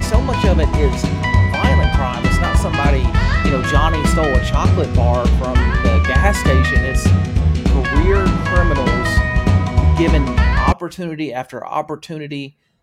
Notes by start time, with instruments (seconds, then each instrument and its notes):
0.03 steel-string acoustic guitar E3 G#3 B3 E4, clean electric guitar D5, honky-tonk piano E5 G#5 B5, muted upright bass stroke, snare, ride
0.14 upright bass G#1, steel-string acoustic guitar E3 G#3 B3 E4, clean electric guitar B4, honky-tonk piano E5 G#5 B5, kick, snare, ride
0.33 steel-string acoustic guitar E3 G#3 B3 E4, clean electric guitar B4, honky-tonk piano E5 G#5 B5, muted upright bass stroke, snare, ride
0.43 upright bass C#2, steel-string acoustic guitar E2 B2 E3 G#3 B3 E4, honky-tonk piano E5 G#5 B5, snare, ride
0.62 steel-string acoustic guitar G#3 B3 E4, honky-tonk piano E5 G#5 B5, kick, ride
0.66 steel-string acoustic guitar E3
0.73 upright bass B1, steel-string acoustic guitar B2 D#3 A3 B3 F#4, honky-tonk piano D#5 F#5 B5, kick, ride
0.92 steel-string acoustic guitar A3 B3 F#4, honky-tonk piano D#5 F#5 B5, muted upright bass stroke, snare, ride
1.03 upright bass F#2, steel-string acoustic guitar B2 D#3 A3 B3 F#4, honky-tonk piano D#5 F#5 B5, snare, ride
1.22 upright bass G#2, steel-string acoustic guitar B3 F#4, honky-tonk piano D#5 F#5 B5, clean electric guitar B5, ride
1.26 steel-string acoustic guitar A3
1.33 upright bass F#2, steel-string acoustic guitar D#3 A3 B3 F#4, honky-tonk piano D#5 F#5 B5, kick, snare, ride
1.52 steel-string acoustic guitar A3 B3 F#4, honky-tonk piano D#5 F#5 B5, clean electric guitar G5, muted upright bass stroke, snare, ride
1.63 upright bass D#2, steel-string acoustic guitar B2 D#3 A3 B3 F#4, honky-tonk piano D#5 F#5 B5, clean electric guitar B5, snare, ride
1.82 steel-string acoustic guitar A3 B3 F#4, honky-tonk piano D#5 F#5 B5, clean electric guitar G5, kick, ride
1.92 upright bass E1, steel-string acoustic guitar E2 B2 E3 G#3 B3 E4, honky-tonk piano E5 G#5 B5, clean electric guitar E5, kick, ride
2.11 upright bass E1, steel-string acoustic guitar E3 G#3 B3 E4, clean electric guitar D5, honky-tonk piano E5 G#5 B5, snare, ride
2.23 upright bass E1, steel-string acoustic guitar E2 B2 E3 G#3 B3 E4, honky-tonk piano E5 G#5 B5, clean electric guitar E5, snare, ride
2.42 steel-string acoustic guitar E3 G#3 B3 E4, clean electric guitar D5, honky-tonk piano E5 G#5 B5, muted upright bass stroke, snare, ride
2.53 upright bass G#1, steel-string acoustic guitar E3 G#3 B3 E4, clean electric guitar B4, honky-tonk piano E5 G#5 B5, kick, snare, ride
2.71 steel-string acoustic guitar E3 G#3 B3 E4, clean electric guitar G#4, honky-tonk piano E5 G#5 B5, muted upright bass stroke, snare, ride
2.82 upright bass B1, steel-string acoustic guitar E2 B2 E3 G#3 B3 E4, honky-tonk piano E5 G#5 B5, snare, ride
3.02 steel-string acoustic guitar E3 G#3 B3 E4, honky-tonk piano E5 G#5 B5, kick, ride
3.14 upright bass E1, steel-string acoustic guitar E2 B2 E3 G#3 B3 E4, clean electric guitar B4, kick, snare, crash
3.33 steel-string acoustic guitar E3 G#3 B3 E4, clean electric guitar E5, kick, snare, ride
3.44 upright bass G#1, steel-string acoustic guitar E2 B2 E3 G#3 B3 E4, snare, ride
3.63 steel-string acoustic guitar E3 G#3 B3 E4, clean electric guitar C#5, muted upright bass stroke, ride
3.74 upright bass E1, steel-string acoustic guitar E3 G#3 B3 E4, kick, snare, ride
3.93 steel-string acoustic guitar E3 G#3 B3 E4, clean electric guitar B4, muted upright bass stroke, ride
4.04 upright bass A#1, steel-string acoustic guitar E2 B2 E3 G#3 B3 E4, clean electric guitar E5, snare, ride
4.23 steel-string acoustic guitar E3 G#3 B3 E4, clean electric guitar D#5, muted upright bass stroke, ride
4.35 upright bass B1, steel-string acoustic guitar B2 D#3 A3 B3 F#4, kick, snare, ride
4.53 upright bass E2, steel-string acoustic guitar A3 B3 F#4, kick, ride
4.64 upright bass F#2, steel-string acoustic guitar B2 D#3 A3 B3 F#4, snare, ride
4.84 steel-string acoustic guitar A3 B3 F#4, muted upright bass stroke, ride
4.94 upright bass D#2, steel-string acoustic guitar D#3 A3 B3 F#4, kick, snare, ride
5.13 steel-string acoustic guitar A3 B3 F#4, muted upright bass stroke, ride
5.25 upright bass B1, steel-string acoustic guitar B2 D#3 A3 B3 F#4, snare, ride
5.44 steel-string acoustic guitar A3 B3 F#4, muted upright bass stroke, ride
5.55 upright bass B1, steel-string acoustic guitar B2 D#3 A3 B3 F#4, clean electric guitar B4, kick, snare, ride
5.74 steel-string acoustic guitar A3 B3 F#4, clean electric guitar D5, muted upright bass stroke, kick, snare, ride
5.85 upright bass D#2, steel-string acoustic guitar B2 D#3 A3 B3 F#4, snare, ride
6.04 steel-string acoustic guitar A3 B3 F#4, clean electric guitar C#5, muted upright bass stroke, ride
6.14 upright bass B1, steel-string acoustic guitar D#3 A3 B3 F#4, kick, ride
6.34 steel-string acoustic guitar A3 B3 F#4, clean electric guitar B4, snare, ride
6.45 upright bass D#2, steel-string acoustic guitar B2 D#3 A3 B3 F#4, clean electric guitar D5, snare, ride
6.64 steel-string acoustic guitar A3 B3 F#4, clean electric guitar D#5, muted upright bass stroke, ride
6.75 upright bass B1, steel-string acoustic guitar B2 D#3 A3 B3 F#4, kick, snare, ride
6.94 upright bass E2, steel-string acoustic guitar A3 B3 F#4, kick, ride
7.05 upright bass F#2, steel-string acoustic guitar B2 D#3 A3 B3 F#4, snare, ride
7.24 steel-string acoustic guitar A3 B3 F#4, ride
7.35 upright bass D#2, steel-string acoustic guitar D#3 A3 B3 F#4, kick, ride
7.54 steel-string acoustic guitar A3 B3 F#4, muted upright bass stroke, snare, ride
7.65 upright bass B1, steel-string acoustic guitar B2 D#3 A3 B3 F#4, snare, ride
7.84 steel-string acoustic guitar A3 B3 F#4, clean electric guitar C#5, ride
7.95 upright bass E1, steel-string acoustic guitar E2 B2 E3 G#3 B3 E4, clean electric guitar B4, honky-tonk piano E5 G#5 B5, kick, snare, ride
8.14 steel-string acoustic guitar E3 G#3 B3 E4, clean electric guitar E5, honky-tonk piano E5 G#5 B5, kick, snare, ride
8.26 upright bass G#1, steel-string acoustic guitar E2 B2 E3 G#3 B3 E4, honky-tonk piano E5 G#5 B5, snare, ride
8.45 steel-string acoustic guitar E3 G#3 B3 E4, clean electric guitar C#5, honky-tonk piano E5 G#5 B5, muted upright bass stroke, ride
8.56 upright bass E1, steel-string acoustic guitar E3 G#3 B3 E4, honky-tonk piano E5 G#5 B5, kick, snare, ride
8.75 steel-string acoustic guitar E3 G#3 B3 E4, clean electric guitar B4, honky-tonk piano E5 G#5 B5, muted upright bass stroke, snare, ride
8.86 upright bass G#1, steel-string acoustic guitar E2 B2 E3 G#3 B3 E4, honky-tonk piano E5 G#5 B5, clean electric guitar E5, snare, ride
9.05 steel-string acoustic guitar E3 G#3 B3 E4, clean electric guitar D#5, honky-tonk piano E5 G#5 B5, muted upright bass stroke, ride
9.16 upright bass B1, steel-string acoustic guitar B2 D#3 A3 B3 F#4, honky-tonk piano D#5 F#5 B5, kick, ride
9.34 upright bass E2, steel-string acoustic guitar A3 B3 F#4, honky-tonk piano D#5 F#5 B5, kick, snare, ride
9.46 upright bass F#2, steel-string acoustic guitar B2 D#3 A3 B3 F#4, honky-tonk piano D#5 F#5 B5, snare, ride
9.66 steel-string acoustic guitar A3 B3 F#4, honky-tonk piano D#5 F#5 B5, muted upright bass stroke, ride
9.77 upright bass D#2, steel-string acoustic guitar D#3 A3 B3 F#4, honky-tonk piano D#5 F#5 B5, kick, ride
9.96 steel-string acoustic guitar A3 B3 F#4, honky-tonk piano D#5 F#5 B5, snare, ride
10.07 upright bass B1, steel-string acoustic guitar B2 D#3 A3 B3 F#4, honky-tonk piano D#5 F#5 B5, snare, ride
10.26 steel-string acoustic guitar A3 B3 F#4, honky-tonk piano D#5 F#5 C#6, ride
10.37 upright bass B1, steel-string acoustic guitar B2 D#3 A3 B3 F#4, clean electric guitar B4, honky-tonk piano D#5 F#5 B5, kick, snare, ride
10.56 steel-string acoustic guitar A3 B3 F#4, clean electric guitar D5, honky-tonk piano D#5 F#5 B5, kick, snare, ride
10.67 upright bass D#2, steel-string acoustic guitar B2 D#3 A3 B3 F#4, honky-tonk piano D#5 F#5 B5, snare, ride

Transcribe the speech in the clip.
So much of it is violent crime. It's not somebody, you know, Johnny stole a chocolate bar from the gas station. It's career criminals given opportunity after opportunity.